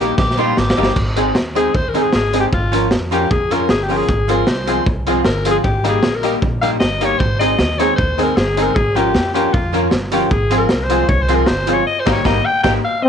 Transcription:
Already playing: A#1 G4
0.00 G3 A#3 D#4 G4
0.18 A#1 G4, kick, snare
0.31 snare
0.37 G3 A#3 D#4 F4 G4
0.57 G#1 G4, snare
0.70 snare
0.77 G1 G3 A#3 D#4 G4
0.83 snare
0.96 G#1, kick, crash
1.16 G#3 C4 D#4 G#4, closed hi-hat
1.35 D#2, muted hollow-body jazz guitar stroke, snare
1.55 G#3 C4 D#4 G#4, closed hi-hat
1.75 D#2 C5, kick
1.89 A#4
1.94 G#3 C4 D#4 G#4, closed hi-hat
2.02 G#4
2.12 G#1 G#4, snare
2.33 G#3 C4 D#4 G#4, closed hi-hat
2.40 G4
2.53 G#1 F4, kick
2.72 F3 A#3 C#4 F4 A#4, closed hi-hat
2.91 F2, muted hollow-body jazz guitar stroke, snare
3.11 F3 A#3 C#4 F4 G4 A#4, closed hi-hat
3.31 F2 G#4, kick
3.51 F3 A#3 C#4 F4 A#4, closed hi-hat
3.69 G1 G#4, snare
3.83 G4
3.89 F3 A#3 C#4 F4 A#4, open hi-hat
3.97 G#4
4.08 G#1, kick, hi-hat pedal
4.28 F3 G#3 C4 F4 G#4 A#4, closed hi-hat
4.47 C2 C5, muted hollow-body jazz guitar stroke, snare
4.67 F3 G#3 C4 F4 G#4, closed hi-hat
4.86 C2, kick
5.07 F3 G#3 C4 F4 G#4, closed hi-hat
5.25 G1 A#4, snare
5.45 F3 G#3 C4 F4 G#4, closed hi-hat
5.51 G#4
5.64 G#1 G4, kick
5.84 G3 A#3 D#4 G4, closed hi-hat
5.89 G#4
6.02 A#1, muted hollow-body jazz guitar stroke, snare
6.15 A#4
6.23 G3 A#3 D#4 G4, closed hi-hat
6.42 A#1, kick
6.61 G3 A#3 D#4 G4 F5, closed hi-hat
6.80 G1 D#5, snare
7.01 G3 A#3 D#4 G4 C#5, closed hi-hat
7.19 G#1 C5, kick
7.39 G#3 C4 D#4 G#4 D#5, closed hi-hat
7.59 D#2, snare
7.79 G#3 C4 D#4 G#4 C#5, closed hi-hat
7.96 D#2 C5, kick
8.18 G#3 C4 D#4 G#4, closed hi-hat
8.23 A#4
8.37 G1 G#4, snare
8.57 G#3 C4 D#4 G#4, closed hi-hat
8.63 A#4
8.75 G#1 G#4, kick
8.95 F3 A#3 C#4 F4 G4 A#4, closed hi-hat
9.14 F2, muted hollow-body jazz guitar stroke, snare
9.34 F3 A#3 C#4 F4 G4 A#4, closed hi-hat
9.54 F2 F4, kick
9.73 F3 A#3 C#4 F4 A#4, closed hi-hat
9.91 G1, snare
10.12 F3 A#3 C#4 F4 G4 A#4, closed hi-hat
10.31 G#1 G#4, kick
10.50 F3 G#3 C4 F4 G#4, closed hi-hat
10.58 A#4
10.69 C2, muted hollow-body jazz guitar stroke, snare
10.83 C5
10.89 F3 G#3 C4 F4 G#4, closed hi-hat
11.08 C2 C#5, kick
11.22 C5
11.28 F3 G#3 C4 F4 G#4, closed hi-hat
11.35 A#4
11.46 G1 C5, snare
11.66 F3 G#3 C4 F4 G#4, closed hi-hat
11.73 C#5
11.87 D#5
12.00 C5
12.06 G#1 G3 A#3 D#4 G4, kick, snare, crash
12.12 C#5
12.24 G#1 G3 A#3 D#4 G4 D#5, kick, snare
12.45 G5
12.63 G#1 G3 A#3 D#4 G4 G5, kick, snare
12.84 F5
13.03 C4 D#5

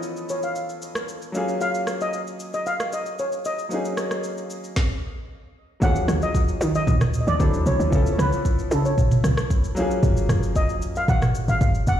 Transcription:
Already playing: E3 F3 B3 C#4 A4 D#5
0.03 shaker
0.16 shaker
0.29 C#5, shaker
0.43 F5, shaker
0.55 shaker
0.69 shaker
0.82 shaker
0.95 cross-stick, shaker
1.08 shaker
1.22 shaker
1.32 F#3 A#3 C#4 F4, shaker
1.37 G#4
1.48 shaker
1.61 F5, shaker
1.74 shaker
1.87 cross-stick, shaker
2.01 D#5, shaker
2.13 shaker
2.27 shaker
2.40 shaker
2.53 D#5, shaker
2.66 F5, shaker
2.80 cross-stick, shaker
2.92 D#5, shaker
3.06 shaker
3.19 C#5, shaker
3.32 shaker
3.45 D#5, shaker
3.59 shaker
3.69 F#3 A#3 C4 D#4, shaker
3.74 C#4 G#4
3.85 shaker
3.97 cross-stick, shaker
4.11 cross-stick, shaker
4.24 shaker
4.37 shaker
4.50 shaker
4.64 shaker
4.76 kick, snare
5.80 D#2 F3 F#3 A#3 C#4 F#5, kick, shaker
5.85 G#4
5.96 shaker
6.08 D#2, cross-stick, shaker
6.22 D#5, shaker
6.35 kick, shaker
6.48 shaker
6.61 D#3, shaker
6.75 D#5, shaker
6.87 D#2, kick, mid tom, shaker
7.01 cross-stick, mid tom, shaker
7.14 shaker
7.21 D#5
7.27 D#2 D5, shaker
7.39 D2 F#3 C4 D4 E4 A4, kick, shaker
7.54 shaker
7.66 C2 C#5, shaker
7.80 D#2, shaker
7.90 C#2 F3 B3 C#4 E4, kick, shaker
7.95 A4
8.06 shaker
8.13 C#5
8.19 C#2 B4, cross-stick, shaker
8.32 shaker
8.45 kick, shaker
8.59 shaker
8.71 C#3 A4, shaker
8.85 C#5, shaker
8.98 kick, mid tom, shaker
9.11 mid tom, shaker
9.24 C#2, cross-stick, shaker
9.37 cross-stick, shaker
9.50 kick, shaker
9.64 shaker
9.75 F3 F#3 A#3 C#4, shaker
9.80 G#4
9.91 shaker
10.03 F#1, kick, shaker
10.17 shaker
10.29 F#1, cross-stick, shaker
10.43 shaker
10.56 D#5, kick, shaker
10.69 shaker
10.82 F#2, shaker
10.96 F5, shaker
11.08 G#1 F#5, kick, mid tom, shaker
11.22 cross-stick, mid tom, shaker
11.35 shaker
11.48 G#1 F5, shaker
11.61 F#1, kick, shaker
11.75 shaker
11.87 F1 F#5, shaker

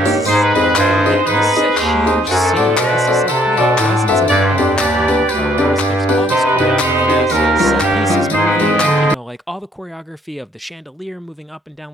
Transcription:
Already playing: G2 A#3 C#4 G4 A#4 D#5 G5 C#6
0.05 A#3 D#4 G4 C#5, tambourine
0.25 G#2 D#4 G#4 C5 D#5 D#6, tambourine
0.42 D#4 G#4 B4
0.55 F2 C4 D#4 G#4 D#5, tambourine
0.76 G2 D#4 G#4 C5, clap, tambourine
1.06 C4 D#4 G#4 D#5, tambourine
1.26 G#2 D#4 G#4 B4, tambourine
1.56 C4 D#4 G#4 D#5, tambourine
1.76 D#2 C4 D#4 G4, clap, tambourine
2.06 C4 D#4 G#4 C5, tambourine
2.27 F#2 A3 F#4 C5 F#5 A5 D6, tambourine
2.42 D4 A4
2.56 A2 C4 F#4 A4 D5, tambourine
2.77 B2 D4 B4, clap, tambourine
3.07 C4 F#4 A4 D5, tambourine
3.28 C3 C4 D4 A4, tambourine
3.57 B2 C4 F#4 A4 D5, tambourine
3.78 A2, clap, tambourine
4.08 G2 C4 F#4 A4 E5, tambourine
4.28 G2 G4 B4 D5 G5, tambourine
4.43 G4 C5
4.58 F2 B3 D4 G4 D5, tambourine
4.78 D#2 G4 B4 D5, clap, tambourine
5.08 B3 D4 G4 B4, tambourine
5.29 D2 D4 G4 B4, tambourine
5.58 F2 B3 D4 G4 D5, tambourine
5.79 G2, clap, tambourine
6.09 B3 D4 G4 B4, tambourine
6.29 C3 D#4 G4 C5 D#5 D#6, tambourine
6.45 D#4 G4 B4
6.58 G2 C4 D#4 G4 D#5, tambourine
6.79 F2 D#4 G4 C5, clap, tambourine
7.09 C4 D#4 G4 D#5, tambourine
7.30 D#2 D#3 C#4 G4 A#4 F5 C#6, tambourine
7.59 C#2 G3 C#4 F4 C5, tambourine
7.80 G2 A#3 C#4 G4, clap, tambourine
8.09 G3 C#4 F4 D#5, tambourine
8.30 G#2 G#4 C5 D#5 G#5 D#6, tambourine
8.46 C4 G#4 B4
8.59 G#3 C4 D#4 C5, tambourine
8.80 D3 G#4 C5, clap, tambourine
9.10 G#3 C4 D#4 C5, tambourine

